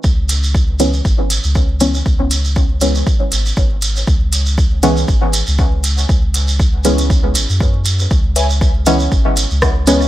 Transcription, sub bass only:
X:1
M:4/4
L:1/16
Q:"Swing 16ths" 1/4=119
K:C#m
V:1 name="Sub bass" clef=bass
C,,8 G,,,3 C,,4- C,, | C,,8 z2 G,,,2 G,,,4 | C,,8 G,,,3 C,,4- C,, | C,,8- C,,2 G,,, F,,4- F,, |
C,,8 G,,,3 C,,4- C,, |]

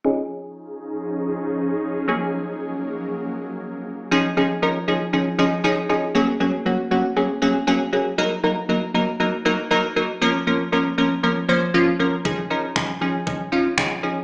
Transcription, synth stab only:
X:1
M:4/4
L:1/8
Q:1/4=118
K:Db
V:1 name="Synth stab"
[F,DEA]8 | [G,B,DA]8 | [F,DEA] [F,DEA] [F,DEB] [F,DEA] [F,DEA] [F,DEA] [F,DEA] [F,DEA] | [G,B,DA] [G,B,DA] [G,B,DG] [G,B,DG] [G,B,DA] [G,B,DA] [G,B,DA] [G,B,DA] |
[G,B,EB] [G,B,EB] [G,B,EB] [G,B,EB] [G,B,EB] [G,B,EB] [G,B,EB] [G,B,EB] | [F,B,DB] [F,B,DB] [F,B,DB] [F,B,DB] [F,B,DB] [F,B,Dc] [F,B,DF] [F,B,DB] | [F,DEA] [F,DEB] [F,DEA] [F,DEA] [F,DEA] [F,DEF] [F,DEA] [F,DEA] |]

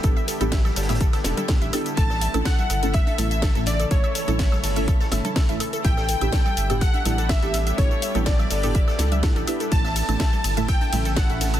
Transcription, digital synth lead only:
X:1
M:4/4
L:1/8
Q:1/4=124
K:Amix
V:1 name="Digital synth lead"
z8 | a2 f2 e3 d | c6- c z | g4 f2 e2 |
c2 d4- d z | a4 g2 f2 |]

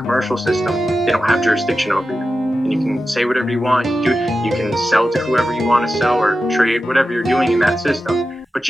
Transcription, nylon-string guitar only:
X:1
M:2/4
L:1/8
Q:1/4=72
K:Bbm
V:1 name="Nylon-string guitar" clef=bass
A,, E, A, C | D, A, D, A, | B,, F, B,, F, | E, B, D B, |
F, C F, C |]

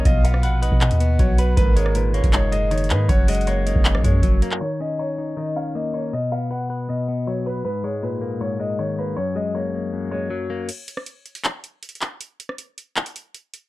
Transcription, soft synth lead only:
X:1
M:4/4
L:1/8
Q:1/4=158
K:Gb
V:1 name="Soft synth lead"
f3 ^d ^f4 | B3 d e4 | g3 e2 d2 B | z8 |
z8 | z8 | z8 | z8 |
z8 |]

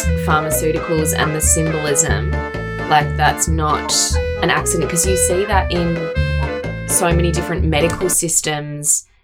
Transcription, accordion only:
X:1
M:9/8
L:1/8
Q:3/8=88
K:none
V:1 name="Accordion"
z [^G,B,E^G] z [G,B,EG] z [G,B,EG] z [G,B,EG] [G,B,EG] | z [A,DFA] z [A,DFA] z [A,DFA] z [A,DFA] [A,DFA] | z [^G,B,E^G] z [G,B,EG] z [G,B,EG] z [G,B,EG] [G,B,EG] | z [A,DFA] z [A,DFA] z [A,DFA] z [A,DFA] [A,DFA] |]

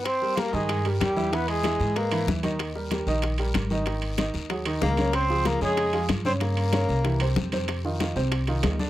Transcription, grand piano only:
X:1
M:4/4
L:1/8
Q:1/4=189
K:Cm
V:1 name="Grand piano"
z [G,GB] [G,GB] [E,Ee]2 [G,GB]2 [=E,=E=e] | [=E,=E=e]2 [E,Ee]2 [^G,^G=B] [E,Ee]2 [_E,_E_e]- | [E,Ee] [G,GB] [G,GB] [E,Ee]2 [G,GB]2 [E,Ee] | [E,Ee]2 [E,Ee]2 [^F,^FA] [E,Ee]2 [_D,_D_d]- |
[_D,_D_d] [F,FA] [F,FA] [D,Dd]2 [F,FA]2 [D,Dd] | [_D,_D_d]2 [D,Dd]2 [=E,=EG] [C,Cc]2 [C,Cc]- | [C,Cc] [E,EF] [E,EF] [C,Cc]2 [E,EF]2 [D,Dd] |]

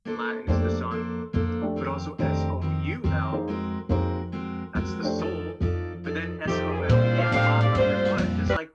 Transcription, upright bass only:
X:1
M:4/4
L:1/8
Q:"Swing" 1/4=140
K:Bb
V:1 name="Upright bass" clef=bass
z2 F,,3 z F,,2- | F,, z F,,3 z F,,2- | F,, z F,,3 z F,,2- | F,, z F,,3 z F,,2 |
B,,2 A,,2 G,,2 F,,2 |]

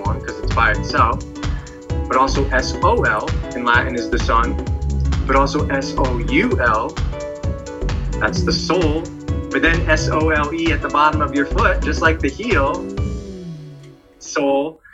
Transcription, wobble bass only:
X:1
M:4/4
L:1/16
Q:"Swing 16ths" 1/4=130
K:Bdor
V:1 name="Wobble bass" clef=bass
B,,, z2 F,,,3 B,,, z2 B,,, z2 F,,, z3 | C,, z2 G,,,3 C,, z2 C,, z2 G,,, z3 | C,, z2 G,,,3 C,, z2 C,,3 G,,,3 z | B,,, z2 F,,,3 B,,, z2 B,,, z2 F,,, z3 |
B,,, z2 F,,,3 B,,, z2 B,,, z2 F,,, z3 | C,, z2 G,,,3 C,, z2 C,, z2 G,,, z3 | C,, z2 G,,,3 C,, z2 C,, z2 G,,, z3 | B,,,2 z12 z2 |]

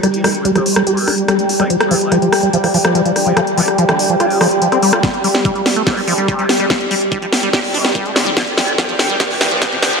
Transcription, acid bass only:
X:1
M:4/4
L:1/16
Q:1/4=144
K:Fmix
V:1 name="Acid bass" clef=bass
G, z G, z G, F, z G, G z D z G, A, z G, | F, z F, z F, F, z G, F, F, F, F, F, F, z F, | F, z F, z F, =E, z F, F z F, z F, C G, F | G, z G, z G, G, z A, G, G, F, G, G, G, z G, |
G, z G, z G, F, z G, G z D z G, A, z G, | F, z F, z F, F, z G, F, F, =E, F, F, F, z F, |]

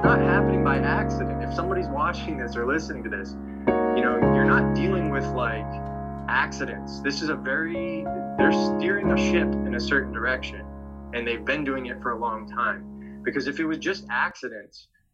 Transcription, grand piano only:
X:1
M:4/4
L:1/16
Q:1/4=50
K:Db
V:1 name="Grand piano"
[B,EGd]6 z8 [B,EGd]2 | [A,EFd]6 z6 d f [A,EFda]2 | [A,EFd]16 |]
V:2 name="Grand piano" clef=bass
[D,,D,]16 | [D,,D,]16 | D,,16 |]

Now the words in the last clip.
not happening by accident. If somebody's watching this or listening to this, you know, you're not dealing with like accidents. This is a very they're steering a ship in a certain direction and they've been doing it for a long time. Because if it was just accidents